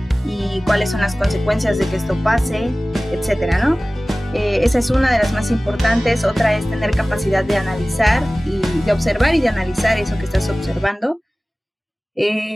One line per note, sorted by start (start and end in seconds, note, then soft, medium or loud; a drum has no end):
0.00 0.25 F#3 medium
0.00 0.25 B3 medium
0.00 0.25 D#4 medium
0.00 0.23 F#4 medium
0.10 0.37 B1 medium
0.10 kick medium
0.10 open hi-hat soft
0.24 0.38 B3 soft
0.24 0.39 D#4 medium
0.24 0.39 F#4 medium
0.39 0.66 A1 medium
0.39 0.67 F#3 medium
0.39 0.68 B3 medium
0.39 0.68 D#4 medium
0.39 0.69 F#4 medium
0.67 0.94 B1 medium
0.67 0.96 B2 medium
0.67 0.94 F#3 medium
0.67 0.95 B3 medium
0.67 0.96 D#4 medium
0.67 0.97 F#4 medium
0.67 snare loud
0.67 open hi-hat soft
0.95 1.22 G#1 medium
0.95 1.10 F#3 medium
0.95 1.10 B3 medium
0.95 1.10 D#4 medium
0.95 1.09 F#4 medium
1.10 1.25 B3 soft
1.10 1.25 D#4 soft
1.10 1.24 F#4 medium
1.24 1.51 A1 medium
1.24 1.53 A2 medium
1.24 1.50 E3 medium
1.24 1.51 C4 medium
1.24 1.52 E4 medium
1.24 1.53 A4 medium
1.24 kick loud
1.24 open hi-hat soft
1.51 1.79 A1 medium
1.51 1.66 E3 medium
1.51 1.67 C4 medium
1.51 1.66 E4 medium
1.51 1.64 A4 medium
1.66 1.80 C4 soft
1.66 1.81 E4 soft
1.66 1.80 A4 medium
1.81 2.08 A1 medium
1.81 2.09 A2 medium
1.81 2.07 E3 medium
1.81 2.09 C4 medium
1.81 2.09 E4 medium
1.81 2.10 A4 medium
1.81 snare loud
1.81 open hi-hat soft
2.09 2.36 A1 medium
2.09 2.52 E3 medium
2.09 2.52 C4 medium
2.09 2.52 E4 medium
2.09 2.51 A4 medium
2.38 2.65 A1 medium
2.38 kick medium
2.38 open hi-hat soft
2.52 2.65 C4 medium
2.52 2.67 E4 medium
2.52 2.66 A4 medium
2.65 2.93 A1 medium
2.65 2.93 E3 medium
2.65 2.94 C4 medium
2.65 2.94 E4 medium
2.65 2.94 A4 medium
2.93 3.22 A1 medium
2.93 3.23 A2 medium
2.93 3.21 E3 medium
2.93 3.22 C4 medium
2.93 3.22 E4 medium
2.93 3.24 A4 medium
2.93 snare loud
2.93 open hi-hat soft
3.22 3.51 F#1 medium
3.22 3.37 E3 medium
3.22 3.37 C4 medium
3.22 3.36 E4 medium
3.22 3.34 A4 medium
3.35 3.51 C4 soft
3.35 3.52 E4 medium
3.35 3.51 A4 medium
3.51 3.79 G1 medium
3.51 3.80 G2 medium
3.51 3.80 D3 medium
3.51 3.78 G3 medium
3.51 3.79 B3 medium
3.51 3.80 D4 medium
3.51 3.80 G4 loud
3.51 kick loud
3.51 open hi-hat soft
3.79 4.07 G1 medium
3.79 3.94 G3 medium
3.79 3.94 B3 medium
3.79 3.94 D4 medium
3.79 3.92 G4 medium
3.94 4.07 G3 medium
3.94 4.08 B3 soft
3.94 4.08 D4 soft
3.94 4.08 G4 medium
4.07 4.36 G1 medium
4.07 4.36 G2 medium
4.07 4.37 D3 medium
4.07 4.34 G3 medium
4.07 4.36 B3 medium
4.07 4.37 D4 medium
4.07 4.37 G4 medium
4.07 snare loud
4.07 open hi-hat medium
4.36 4.64 G1 medium
4.36 4.79 G3 medium
4.36 4.80 B3 medium
4.36 4.79 D4 medium
4.36 4.78 G4 medium
4.66 4.93 G1 medium
4.66 kick loud
4.66 open hi-hat soft
4.79 4.92 G3 soft
4.79 4.93 B3 medium
4.79 4.94 D4 medium
4.79 4.94 G4 medium
4.93 5.21 E1 medium
4.93 5.21 G3 medium
4.93 5.21 B3 medium
4.93 5.22 D4 medium
4.93 5.22 G4 medium
4.93 kick medium
5.22 5.49 G1 medium
5.22 5.51 G2 medium
5.22 5.51 D3 medium
5.22 5.48 G3 medium
5.22 5.50 B3 medium
5.22 5.50 D4 medium
5.22 5.51 G4 medium
5.22 snare medium
5.22 open hi-hat soft
5.50 5.78 B1 medium
5.50 5.64 G3 medium
5.50 5.65 B3 medium
5.50 5.65 D4 medium
5.50 5.64 G4 medium
5.65 5.80 G3 soft
5.65 5.80 B3 soft
5.65 5.80 D4 soft
5.65 5.79 G4 medium
5.79 6.02 A1 medium
5.79 6.08 A2 medium
5.79 6.06 E3 medium
5.79 6.07 A3 medium
5.79 6.08 C4 medium
5.79 6.09 E4 medium
5.79 kick loud
5.79 crash loud
6.07 6.29 A1 medium
6.07 6.35 E3 medium
6.07 6.35 A3 medium
6.07 6.36 C4 medium
6.07 6.36 E4 medium
6.35 6.58 A1 medium
6.35 6.78 A2 medium
6.35 6.79 E3 medium
6.35 6.79 A3 medium
6.35 6.78 C4 medium
6.35 6.76 E4 medium
6.35 snare loud
6.35 open hi-hat soft
6.65 6.87 A1 medium
6.77 6.92 A3 soft
6.77 6.93 C4 medium
6.77 6.92 E4 medium
6.92 7.15 A1 medium
6.92 7.07 E3 medium
6.92 7.07 A3 medium
6.92 7.06 C4 medium
6.92 7.05 E4 medium
6.92 kick loud
6.92 open hi-hat medium
7.06 7.19 A3 medium
7.06 7.20 C4 medium
7.06 7.21 E4 soft
7.19 7.44 A1 medium
7.19 7.48 E3 medium
7.19 7.48 A3 medium
7.19 7.49 C4 medium
7.19 7.49 E4 medium
7.49 7.72 A1 medium
7.49 7.78 A2 medium
7.49 7.76 E3 medium
7.49 7.77 A3 medium
7.49 7.78 C4 medium
7.49 7.79 E4 medium
7.49 snare loud
7.49 open hi-hat medium
7.77 8.00 F#1 medium
7.77 7.92 E3 medium
7.77 7.93 A3 medium
7.77 7.92 C4 medium
7.77 7.91 E4 medium
7.92 8.07 A3 soft
7.92 8.07 C4 medium
7.92 8.06 E4 medium
8.06 8.29 E1 loud
8.06 8.35 E2 medium
8.06 8.35 B2 medium
8.06 8.33 E3 medium
8.06 8.34 G3 loud
8.06 8.35 B3 medium
8.06 8.36 E4 medium
8.06 kick loud
8.06 open hi-hat medium
8.34 8.57 E1 medium
8.34 8.62 E3 medium
8.34 8.63 G3 medium
8.34 8.63 B3 medium
8.34 8.64 E4 medium
8.62 8.86 E1 medium
8.62 9.06 E2 medium
8.62 9.06 B2 medium
8.62 9.06 E3 medium
8.62 9.06 G3 medium
8.62 9.05 B3 medium
8.62 9.04 E4 medium
8.62 snare loud
8.62 open hi-hat medium
8.92 9.15 E1 medium
9.05 9.18 E3 soft
9.05 9.19 G3 soft
9.05 9.20 B3 medium
9.05 9.20 E4 medium
9.19 9.43 E1 medium
9.19 9.34 E3 medium
9.19 9.34 G3 medium
9.19 9.33 B3 medium
9.19 9.32 E4 medium
9.19 kick loud
9.19 open hi-hat medium
9.33 9.46 E3 medium
9.33 9.47 G3 soft
9.33 9.48 B3 soft
9.33 9.48 E4 medium
9.47 9.72 E1 medium
9.47 9.76 E3 medium
9.47 9.77 G3 medium
9.47 9.77 B3 medium
9.47 9.77 E4 medium
9.77 10.00 E1 medium
9.77 10.06 E2 medium
9.77 10.06 B2 medium
9.77 10.04 E3 medium
9.77 10.05 G3 medium
9.77 10.07 B3 loud
9.77 10.07 E4 medium
9.77 snare loud
9.77 open hi-hat medium
10.06 10.29 G#1 medium
10.06 10.20 E3 medium
10.06 10.21 G3 medium
10.06 10.19 B3 medium
10.06 10.18 E4 medium
10.20 10.33 E3 soft
10.20 10.34 G3 soft
10.20 10.35 B3 medium
10.20 10.34 E4 medium
10.34 10.57 A1 loud
10.34 10.63 A2 medium
10.34 10.62 E3 medium
10.34 10.63 G3 medium
10.34 10.64 C#4 medium
10.34 10.64 E4 loud
10.34 kick loud
10.34 open hi-hat medium
10.63 10.86 A1 medium
10.63 10.87 E3 medium
10.63 10.87 G3 medium
10.63 10.87 C#4 medium
10.63 10.87 E4 medium